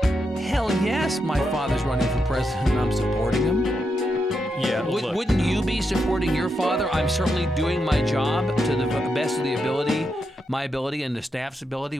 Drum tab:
HH |x-x-x-x-x-x-x-o-|x-x-x-x-x-x-x-x-|x-x-x-x-x-x-x-x-|x-x-x-x-x-x-x-x-|
SD |----o----o--o---|----o-------o-o-|---oo-------o---|----o-------o---|
BD |o--o----o----o--|o---------------|o---------------|o---------------|